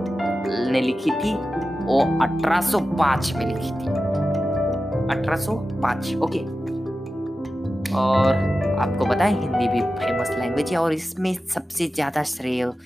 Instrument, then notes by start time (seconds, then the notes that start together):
grand piano
Already playing: F2 F3 G3 D5
0.00 B3
0.19 D4 F5
0.44 G4
0.66 B4
0.89 G4
1.09 D4 A5
1.33 B3
1.53 F3 G5
1.79 G3
1.99 E2 G5
2.25 E3
2.46 G3
2.66 C4
2.91 F2
3.14 C3
3.35 A3 F5
3.61 C4
3.86 G2 D5
3.95 E5
4.04 D5
4.13 D3 E5
4.22 D5
4.31 E5
4.40 G3 D5
4.51 E5
4.56 D5
4.68 B3
4.92 C2 C5
5.23 G2
5.50 G3
5.77 C4
6.04 E4
6.31 G4
6.60 E4
6.86 G4
7.12 E4
7.37 C4
7.63 G2
7.91 G3
8.14 G1 E5
8.40 D2
8.61 G3 D5
8.86 B3
9.05 G4 G5
9.32 B3
9.53 B4 F#5
9.79 G4
10.01 B4 E5
10.29 G4
10.53 B3